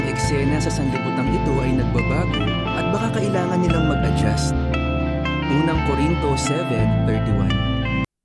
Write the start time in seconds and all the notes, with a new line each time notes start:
Already playing: A1 A2 C3 F3 A3 C4 E4 A4
0.22 A1 C4 E4
0.27 A3
0.58 A4
0.92 C4 A4
1.25 A1 A2 F3 D4 A4
1.29 A3 C4 E4
1.62 C4
1.79 A1
1.99 C5
2.31 C4 D5
2.40 E5
2.47 D5
2.64 F3 A3 C4 A4 E5
2.69 E4
3.00 A3 C4
3.34 A4
3.68 C2 C4 F5
4.00 D2 D3 F3 C4 D4 A4
4.07 C4
4.37 C4
4.55 D2
4.72 E4 E5
5.06 C4
5.25 C5
5.39 D3 F3 C4 A#4
5.44 E4
5.74 D2 C4 E4
5.78 F3 A4
6.10 A4
6.44 C4 E5
6.78 A1 A2 C3 E3 G3 A4
7.13 C4
7.31 A1
7.48 E4 D5
7.82 C4 C5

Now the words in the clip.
ang eksena sa sanlibutang ito ay nagbabago at baka kailangan nilang mag-adjust. Unang Korinto 7.31